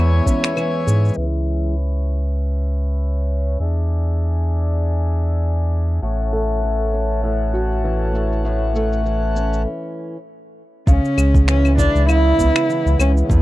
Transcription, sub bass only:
0.00 0.21 E2 medium
0.87 1.11 G#2 medium
1.17 3.57 C#2 medium
3.60 5.99 E2 medium
6.02 9.66 A1 medium
10.87 11.00 C#2 loud
11.17 11.88 C#2 medium
11.95 12.33 C#2 loud
12.39 12.51 C#2 medium
12.86 12.96 C#2 loud
12.99 13.23 C#2 medium
13.30 13.41 E2 loud

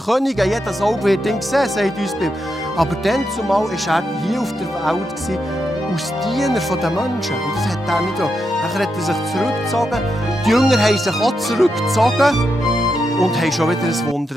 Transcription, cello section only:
0.36 2.14 C2 soft
2.18 2.78 D#2 soft
2.78 5.14 D2 soft
5.19 6.94 D#2 soft
6.98 7.57 G2 soft
7.57 9.90 G#2 soft
9.94 10.48 G#2 medium
10.55 11.07 G#2 medium
11.14 11.66 G#2 medium
11.72 12.25 G#2 medium
12.32 12.85 A#2 medium
12.91 13.45 A#2 medium
13.51 14.04 A#2 soft

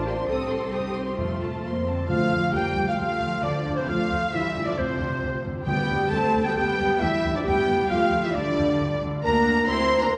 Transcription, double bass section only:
0.00 0.22 A1 medium
0.27 0.68 C2 medium
0.73 1.13 C2 soft
1.19 1.59 F2 soft
1.63 2.04 F2 soft
2.09 2.17 D2 medium
2.31 2.39 D2 medium
2.53 2.61 D2 medium
2.75 2.83 D2 medium
2.98 3.06 D2 medium
3.21 3.29 D2 medium
3.42 3.50 D2 medium
3.66 3.74 D2 medium
3.88 3.96 D2 medium
4.11 4.19 D2 medium
4.33 4.41 D2 medium
4.54 4.62 D2 medium
4.77 4.85 D2 medium
4.99 5.07 D2 medium
5.22 5.30 D2 medium
5.45 5.53 D2 medium
5.67 5.75 D2 medium
5.90 5.98 D2 medium
6.12 6.20 D2 medium
6.35 6.43 D2 medium
6.57 6.65 D2 medium
6.80 6.88 D2 medium
7.01 7.09 D2 medium
7.24 7.32 D2 medium
7.47 7.55 D2 medium
7.70 7.78 D2 medium
7.91 7.99 D2 medium
8.12 8.20 D2 medium
8.35 8.43 D2 medium
8.57 8.65 D2 medium
8.80 8.88 D2 medium
9.01 9.09 D2 medium
9.24 9.63 D2 medium
9.67 10.07 D2 medium
10.13 10.18 D2 medium

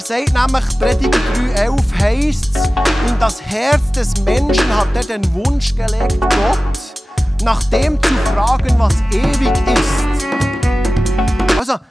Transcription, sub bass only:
0.27 0.69 F#1 loud
0.70 1.98 E1 loud
2.00 2.41 F#1 loud
2.43 3.28 F#1 medium
3.72 4.14 F#1 loud
4.16 5.00 F#1 loud
5.45 5.87 F#1 loud
5.88 6.73 F#1 loud
7.18 7.59 F#1 loud
7.61 8.24 F#1 loud
8.26 8.67 F#1 medium
8.69 8.89 C#2 loud
8.90 9.32 F#1 loud
9.33 10.18 F#1 loud
10.63 11.05 F#1 loud
11.06 11.60 F#1 loud

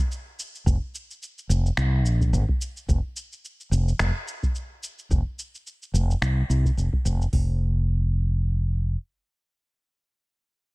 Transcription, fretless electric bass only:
0.66 0.77 F1 medium
1.49 1.69 F1 medium
1.77 2.05 C2 medium
2.05 2.35 A#1 medium
2.33 2.43 G#1 medium
2.89 2.99 F1 medium
3.71 3.91 F1 medium
4.00 4.10 F1 medium
5.11 5.21 F1 medium
5.94 6.14 F1 medium
6.22 6.41 C2 medium
6.50 6.69 C2 medium
6.77 6.88 F1 medium
7.05 7.25 F1 medium
7.33 8.95 F1 medium

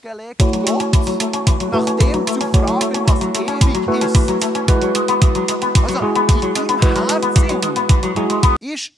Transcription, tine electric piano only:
0.40 1.71 A3 medium
0.40 1.71 E4 medium
0.40 1.71 F#4 medium
0.40 1.70 C#5 medium
1.74 2.51 A3 medium
1.74 2.51 E4 medium
1.74 2.51 F#4 medium
1.74 2.51 B4 medium
2.54 3.85 A3 medium
2.54 3.85 E4 medium
2.54 3.85 F#4 medium
2.54 3.85 C#5 medium
3.88 4.65 A3 medium
3.88 4.65 E4 medium
3.88 4.65 F#4 medium
3.88 4.65 B4 medium
4.68 5.99 G#3 medium
4.68 5.99 E4 medium
4.68 5.99 F#4 medium
4.68 5.99 B4 loud
6.02 6.79 G#3 medium
6.02 6.79 E4 medium
6.02 6.79 F#4 medium
6.02 6.79 G#4 medium
6.82 8.13 G#3 medium
6.82 8.13 E4 medium
6.82 8.13 F#4 medium
6.82 8.13 B4 medium
8.16 8.57 G#3 medium
8.16 8.57 E4 medium
8.16 8.57 F#4 medium
8.16 8.57 G#4 medium

